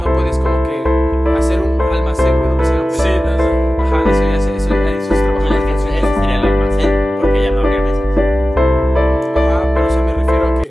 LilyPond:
<<
  \new Staff \with { instrumentName = "Grand piano" } { \time 4/4 \key g \mixolydian \tempo 4 = 113 << { r1 | r2. b''4 | r1 | r1 |
r1 | } \\ { <e' a' c''>8 r16 <e' a' c''>8 r16 <e' a' c''>8 r16 <e' a' d''>8. r16 <e' a' c''>8 r16 | <e' a' c''>8 r16 <e' a' b'>8 r16 <e' a' d''>8 r16 <e' a' c''>8. r16 <e' a' b'>16 <d' g' b'>8~ | <d' g' b'>8 r16 <d' g' b'>8 r16 <d' g' b'>8 r16 <d' g' b'>8. r16 <d' g' d''>8 r16 | <d' g' b'>8 r16 <d' g' d''>8 r16 <d' g' b'>8 r16 <d' g' d''>8. r16 <d' g' d''>8 r16 |
<e' a' c''>8 r16 <e' a' d''>8 r16 <e' a' d''>8 r16 <e' a' c''>8. r16 <e' a' c''>8 r16 | } >> }
  \new Staff \with { instrumentName = "Grand piano" } { \clef bass \time 4/4 \key g \mixolydian c4. r2 r8 | c4. r2 g,8~ | g,4 r2 r8 g,8~ | g,4 r2. |
c4. r2 r8 | }
  \new Staff \with { instrumentName = "Sub bass" } { \clef bass \time 4/4 \key g \mixolydian c,8 c,8. r16 c,8 c,8 b,,8 c,8 b,,8 | c,8 c,8. r16 c,8 c,8 b,,8 c,8 g,,8~ | g,,8 g,,8. r16 g,,8 g,,8 g,,8 g,,8 f,,8 | g,,8 g,,8. r16 g,,8 g,,8 f,,8 g,,8 b,,8 |
c,8 c,8. r16 c,8 c,8 b,,8 c,8 b,,8 | }
>>